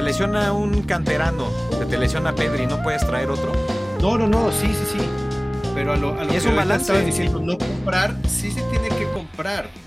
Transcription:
Already playing: A#1 A#3 C4 D#4 G4 D#5
0.08 closed hi-hat
0.41 D2, closed hi-hat
0.73 kick, closed hi-hat
1.06 C2 C5, snare, closed hi-hat
1.26 kick
1.30 B4
1.39 A#1, open hi-hat
1.51 C5
1.58 closed hi-hat
1.69 C2 A#3 D4 D5, closed hi-hat
1.73 D#4 G4
1.91 D#5, closed hi-hat
2.04 kick, closed hi-hat
2.16 C5
2.37 A#1 D5, snare, closed hi-hat
2.56 D#5, closed hi-hat
2.69 closed hi-hat
2.80 F5
2.89 muted fretless electric bass stroke
3.02 D#2 D5, kick, closed hi-hat
3.24 C5
3.35 C5, closed hi-hat
3.54 kick, snare
3.68 G2, snare, closed hi-hat
3.96 G1 G#4, kick, closed hi-hat
4.02 A4
4.29 F1 G#3 A#3, kick, crash
4.34 D#4 G#4 G5
4.52 closed hi-hat
4.65 kick, closed hi-hat
4.85 muted fretless electric bass stroke
4.98 C2, snare, closed hi-hat
5.18 closed hi-hat
5.31 closed hi-hat
5.63 A#1 G4, closed hi-hat
5.96 kick, closed hi-hat
6.16 muted fretless electric bass stroke
6.29 G1, snare, closed hi-hat
6.48 kick
6.62 F4, closed hi-hat
6.81 muted fretless electric bass stroke
6.91 F1 G#3 A#3, closed hi-hat
6.95 D#4 G#4
7.27 kick, closed hi-hat
7.46 muted fretless electric bass stroke
7.60 C2, snare, closed hi-hat
7.92 closed hi-hat
8.24 A#1, kick, closed hi-hat
8.58 C5, closed hi-hat
8.76 kick, snare
8.90 G1, snare, closed hi-hat

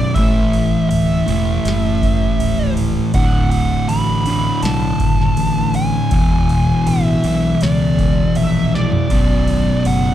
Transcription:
Already playing: B1 F#2 B2 D5
0.14 A1 A2 E3 A3 E5, kick, crash
0.53 crash
0.89 D1 E5, crash
1.27 E1 A2 E3 A3, crash
1.65 F#1, snare, crash
2.03 kick, crash
2.39 C#1, crash
2.77 crash
3.14 D1 D2 A2 D3 F#5, kick, crash
3.50 F#5, crash
3.88 A1 B5, crash
4.26 D2 A2 D3, crash
4.63 B1 A5, snare, crash
5.00 F#1, kick, crash
5.22 snare
5.37 A1, crash
5.74 G#5, crash
6.11 E1 E2 B2 E3, kick, crash
6.49 crash
6.87 A1 E5, crash
7.24 B1 E2 B2 E3, crash
7.61 C#2 D5, snare, crash
7.99 kick, crash
8.35 A#1 E5, crash
8.75 D5, snare
8.92 floor tom
9.10 B0 B1 F#2 B2, kick, crash
9.48 crash
9.85 F#1 F#5, crash

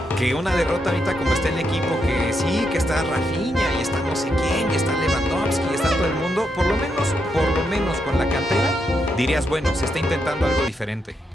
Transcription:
0.01 davul high
0.11 G2, davul high
0.22 davul high
0.30 davul high
0.40 davul high
0.47 A#1 F3 C#4 F4 C5, davul low
0.60 G4 A#4
0.69 davul high
0.79 A#4 C#5, davul high
0.86 G2 A#4 C#5, davul high
0.97 G#4 C5
1.07 davul high
1.16 G4 A#4
1.24 C2 E3 C4 G4 C5, davul low
1.35 A#4 C#5
1.46 davul high
1.55 G4 A#4, davul high
1.64 G2 E4 G#4, davul high
1.73 A#4 C#5
1.83 davul high
1.92 G#4 C5, davul high
2.01 A#1 F3 C#4 F4 A#4, davul low
2.10 G#4 C5
2.17 G4 A#4, davul high
2.25 G#4 C5
2.31 A#4, davul high
2.36 G4
2.40 F2 G#4 C5, davul high
2.49 G4 A#4
2.57 G#4 C5, davul high
2.67 G4 A#4, davul high
2.74 G#4 C5, davul low
2.78 C2 E3 C4 G4 A#4
2.89 G#4 C5, davul high
2.96 G4 A#4, davul high
3.07 davul high
3.16 F2, davul high
3.35 davul high
3.45 davul high
3.54 A#1 F3 C#4 F4 C5, davul low
3.64 G4 A#4
3.75 davul high
3.84 A#4 C#5
3.92 F2 A#4 C#5, davul high
4.04 G#4 C5
4.09 G4 G#4 A#4 C5, davul high
4.22 G4 A#4, davul high
4.30 C2 E3 C4 G4 C5, davul low
4.50 A#4 C#5, davul high
4.59 G#4 C5, davul high
4.67 G2 G4 A#4, davul high
4.88 G#4 C5, davul high
4.99 davul high
5.07 A#1 F3 C#4 A#4 C#5, davul low
5.16 C#5
5.20 A#4
5.26 davul high
5.36 G#4 C5, davul high
5.44 F2 A#4, davul high
5.48 F4 G#4
5.53 F4 A#4
5.57 G4
5.63 G#4 C5, davul high
5.73 A#4 C#5, davul high
5.80 C2 E5, davul low
5.84 E3 C4 C5
5.92 A#4 C#5
6.03 davul high
6.12 G#4 A#4 C5
6.16 G4 G#4 C5 C#5
6.38 C5
6.59 A#1 F3 C#4 F4 C5, davul low
6.70 A#4
6.74 G4
6.79 davul high
6.89 A#4 C#5, davul high
6.98 G2 F3 C#4 A#4 C#5, davul high
7.09 A#4 C5
7.13 G4 G#4
7.17 G#4 C5, davul high
7.28 G4 A#4, davul high
7.36 C2 E3 C4 G4 C5 C#5, davul low
7.41 G#4 A#4 C5
7.46 C#5
7.51 A#4
7.56 davul high
7.66 G4 A#4, davul high
7.74 A1 E3 C4 E4 G#4, davul high
7.86 A#4 C#5
7.94 davul high
8.04 G#4 C5
8.12 A#1 F3 C#4 F4 A#4, davul low
8.31 davul high
8.42 davul high
8.49 G2 F3 C#4, davul high
8.81 davul high
8.87 C2 E3 C4, davul low
9.08 davul high
9.18 davul high
9.25 C2 E3 C4, davul high
9.38 davul high
9.47 davul high
9.57 davul high
9.63 A#1 F3 C#4 F4 C5, davul low
9.75 G4 A#4
9.83 davul high
9.93 A#4 C#5, davul high
10.01 F2 F3 C#4 A#4 C#5, davul high
10.11 G#4 C5
10.22 davul high
10.31 G4 A#4, davul high
10.38 C2 E3 C4 G4 C5, davul low
10.58 A#4 C#5, davul high

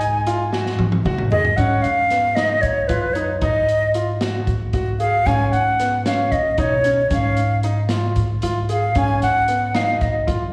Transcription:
Already playing: G#2 G#5
0.01 closed hi-hat
0.26 F4, closed hi-hat
0.53 F#4, snare
0.66 snare
0.79 G#2, high tom
0.92 high tom
1.05 G#2 F#4, mid tom
1.18 mid tom
1.32 G#4 D#5, floor tom
1.45 floor tom
1.57 G#2 C#4 F#5, kick, closed hi-hat
1.82 G#2 F5, closed hi-hat
2.10 B3, snare, closed hi-hat
2.35 D#4 D#5, snare, closed hi-hat
2.61 G#2 C#5, kick, closed hi-hat
2.88 F#2 F4 B4, kick, closed hi-hat
3.13 D#4 C#5, closed hi-hat
3.40 G#2 D#4 D#5, kick, closed hi-hat
3.68 closed hi-hat
3.94 F4, closed hi-hat
4.21 F#4, snare, closed hi-hat
4.47 G#2, kick, closed hi-hat
4.73 G#2 F#4, kick, closed hi-hat
5.00 G#4 F5, closed hi-hat
5.26 G#2 C#4 G#5, kick, closed hi-hat
5.52 G#2 F#5, closed hi-hat
5.79 B3, snare, closed hi-hat
6.06 C#4 F5, snare, closed hi-hat
6.32 G#2 D#5, kick, closed hi-hat
6.58 B2 D#4 C#5, kick, closed hi-hat
6.84 C#4, closed hi-hat
7.10 G#2 C#4 F5, kick, closed hi-hat
7.37 closed hi-hat
7.63 D#4, closed hi-hat
7.89 F4, snare, closed hi-hat
8.16 G#2, kick, closed hi-hat
8.42 G#2 F4, closed hi-hat
8.69 G#4 F5, closed hi-hat
8.95 G#2 C#4 G#5, kick, closed hi-hat
9.22 G#2 F#5, snare, closed hi-hat
9.48 B3, closed hi-hat
9.74 D#4 F5, snare, closed hi-hat
10.01 G#2 D#5, kick, snare, closed hi-hat
10.27 F#2 F4, kick, closed hi-hat

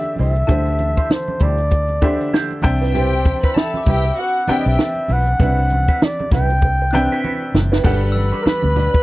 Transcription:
Already playing: D3 D4 G4 C5 E5
0.05 closed hi-hat
0.16 C2 E4 G4, open hi-hat, high conga
0.21 C5 E5
0.36 muted clean electric guitar stroke, closed hi-hat
0.47 D2 D3 D4 E4 G4 C5 E5 A5, kick, closed hi-hat, muted conga, low conga
0.51 C5
0.66 closed hi-hat, muted conga
0.79 muted clean electric guitar stroke, closed hi-hat, high conga
0.97 E4 G4 C5, kick, closed hi-hat
1.10 C5, muted clean electric guitar stroke, snare, high conga
1.27 muted clean electric guitar stroke, closed hi-hat, high conga
1.39 D2 E4 G4 C5 D5, kick, closed hi-hat, low conga
1.58 muted clean electric guitar stroke, closed hi-hat
1.71 muted clean electric guitar stroke, kick, closed hi-hat, muted conga
1.88 closed hi-hat, muted conga
2.01 D3 D4 E4 G4 C5 E5, kick, closed hi-hat, high conga
2.20 muted clean electric guitar stroke, closed hi-hat
2.33 E4 G4 C5, snare, high conga
2.51 closed hi-hat, muted conga
2.62 C2 C3 C4 D4 C5 E5 G5, muted clean electric guitar stroke, kick, open hi-hat, high conga
2.81 E4 F#4 B4, snare, closed hi-hat
2.93 E4 F#4 G4 B4 C5 G5, closed hi-hat, low conga
3.12 muted conga
3.25 muted clean electric guitar stroke, kick, closed hi-hat, high conga
3.42 E4 F#4 B4 B5, kick, closed hi-hat
3.56 A4 E5 A5 B5, muted clean electric guitar stroke, snare, muted conga, high conga
3.74 D6, muted clean electric guitar stroke, closed hi-hat, muted conga, high conga
3.86 C2 E4 F#4 G4 B4 G5, kick, closed hi-hat, low conga
3.97 E6
4.05 muted clean electric guitar stroke, closed hi-hat
4.17 F#4 F#5, muted clean electric guitar stroke, closed hi-hat
4.47 C3 C4 D4 E4 F#4 G4 B4 E5 G5, muted fingered electric bass stroke, closed hi-hat, high conga
4.59 D#5
4.65 B1 E5, muted clean electric guitar stroke, closed hi-hat
4.79 muted clean electric guitar stroke, snare, muted conga, high conga
4.95 closed hi-hat, muted conga
5.08 B1 E4 F#4 B4, open hi-hat, high conga
5.13 F#5
5.26 muted clean electric guitar stroke, closed hi-hat
5.40 C2 C3 C4 D4 E4 F#4 B4 E5 F#5, kick, closed hi-hat, low conga
5.59 muted conga
5.70 muted clean electric guitar stroke, closed hi-hat, high conga
5.88 E4 F#4 B4, kick, closed hi-hat
6.02 D5, muted clean electric guitar stroke, snare, muted conga, high conga
6.19 muted clean electric guitar stroke, closed hi-hat, muted conga, high conga
6.31 C2 E4 F#4 B4 G5, kick, snare, closed hi-hat, low conga
6.50 muted clean electric guitar stroke, closed hi-hat
6.62 muted clean electric guitar stroke, kick
6.82 muted clean electric guitar stroke
6.91 C3 C4 D4 B4 E5 G5 F#6, high conga
7.12 E4 F#4 B4
7.23 E4 F#4 B4, muted conga, high conga
7.54 F#1, muted clean electric guitar stroke, snare, high conga, low conga
7.72 E4 F#4 B4, snare
7.84 G1 G3 D4 F#4 A4 B4 F#5 B5, kick, crash, muted conga, low conga
8.03 muted clean electric guitar stroke, muted conga
8.12 E6, muted clean electric guitar stroke, closed hi-hat
8.17 high conga
8.32 D4 F#4 B4, closed hi-hat
8.42 D4 F#4 A#4
8.46 B4, muted fingered electric bass stroke, snare, high conga
8.63 D2, muted clean electric guitar stroke, closed hi-hat, muted conga, high conga
8.76 D4 F#4 D5, snare, closed hi-hat, low conga
8.94 muted clean electric guitar stroke, kick, closed hi-hat

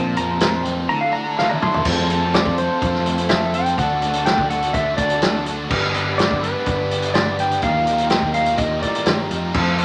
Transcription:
Already playing: A#1 A#2 A#3 C4 F4 A#4 C5 A5
0.15 F2 F3 A#3 C4 A#5, closed hi-hat
0.20 F4 A#4
0.30 C4 F4 A#4
0.39 F3, snare, closed hi-hat
0.43 A#3 C4 F4 A#4
0.65 A#3 C4 F4 A#4, closed hi-hat
0.78 C4 F4 A#4
0.88 D3 A3 E4 F#4 A4 D5 A#5
1.01 E4 F#4 A4 F5
1.12 A3 D4 E4 F#4 A#5
1.16 A4
1.24 E4 F#4 A4 A#5
1.39 D3 A3 E4 F#4 A4 F5, snare
1.49 A#5, high tom
1.61 A3 C6, mid tom
1.74 floor tom
1.83 F2 F3 A3 C4 E4 F4 A4 C5, kick, crash
1.87 F4
1.99 C4 E4 A4
2.10 A3 C4 E4 F4 A4, closed hi-hat
2.23 C4 E4 A4
2.34 F3 A3 C4 E4 F4 A4 D5, snare, closed hi-hat
2.45 F2, kick
2.58 A3 C4 E4 F4 C5, closed hi-hat
2.62 A4
2.70 C4 A4
2.82 F2 F3 A3 C4 F4 A4, kick, closed hi-hat
2.95 snare
3.06 A3 C4 E4 A4, closed hi-hat
3.18 C4 E4 A4, closed hi-hat
3.29 F3 A3 C4 E4 F4 E5, snare, closed hi-hat
3.33 A4
3.42 C4 E4 A4
3.54 A3 C4 E4 F4 A4 G5, closed hi-hat
3.66 closed hi-hat
3.78 D2 D3 A3 D4 F#4 A4 D5 F#5, kick, closed hi-hat
3.91 D4 F#4 A4
4.02 A3 D4 F#4 A4, closed hi-hat
4.13 D4 F#4 A4, closed hi-hat
4.26 D3 A3 D4 F#4 A4 G5, snare, closed hi-hat
4.38 D2, kick
4.50 A3 D4 F#4 A4 F#5, closed hi-hat
4.62 D4 F#4 A4, closed hi-hat
4.73 D2 D3 D4 F#4 A4 E5, kick, closed hi-hat
4.97 D2 A3 D5, kick, closed hi-hat
5.01 D4 F#4 A4
5.10 F#4 A4, closed hi-hat
5.15 D4
5.22 D3 A3 D4 F#4, snare, closed hi-hat
5.26 A4
5.35 D4 F#4 A4
5.46 A3 D4 F#4 A4, closed hi-hat
5.70 G1 G3 B3 D4 G4 B4 D5, kick, crash
5.83 D4 G4 B4
5.93 G3 B3 D4 G4 B4, closed hi-hat
5.97 B4
6.07 D4 G4 B4
6.18 G3 B3 D4 G4 D5, snare, closed hi-hat
6.22 B4
6.31 G1, kick
6.41 G3 B3 D4 B4, closed hi-hat
6.45 G4 B4
6.56 D4 G4 B4
6.65 G1 G3 B3 D4 B4, kick, closed hi-hat
6.91 G3 D4 G4 B4, closed hi-hat
7.02 G4 B4, closed hi-hat
7.06 D4
7.14 G3 B3 D4 D5, snare, closed hi-hat
7.18 G4 B4
7.29 D4 G4 B4
7.37 G3 B3 B4 G5, closed hi-hat
7.42 D4 G4 B4
7.51 closed hi-hat
7.62 D#2 D#3 G3 A#3 D#4 F4 G4 A#4 F5, kick, closed hi-hat
7.67 F4 A#4
7.77 D#4 F4 A#4
7.87 G3 D#4 F4 G4 A#4, closed hi-hat
7.98 F4 A#4, closed hi-hat
8.02 D#4
8.10 D#3 G3 A#3 D#4 F4 G4 A#4 G5, snare, closed hi-hat
8.22 D#2, kick
8.34 G3 D#4 G4 A#4 F5, closed hi-hat
8.38 F4 A#4
8.46 closed hi-hat
8.50 D#4 F4 A#4
8.56 D#2 D#3 G3 A#3 G4 A#4 D#5, kick, closed hi-hat
8.82 A2 G3 D#4 F4 D5, kick, closed hi-hat
8.86 A#4
8.95 D#4 F4 A#4, closed hi-hat
9.06 G2 D#3 G3 A#3 D#4 F4 G4 A#4, snare, closed hi-hat
9.30 F2 G3 D#4 F4 G4 A#4, closed hi-hat
9.34 A#4
9.54 F2 F3 A3 C4 F4 A4 C5 E5, kick, crash
9.58 C4 E4 A4
9.68 C4 E4 A4
9.78 A3 C4 E4 F4 A4, closed hi-hat

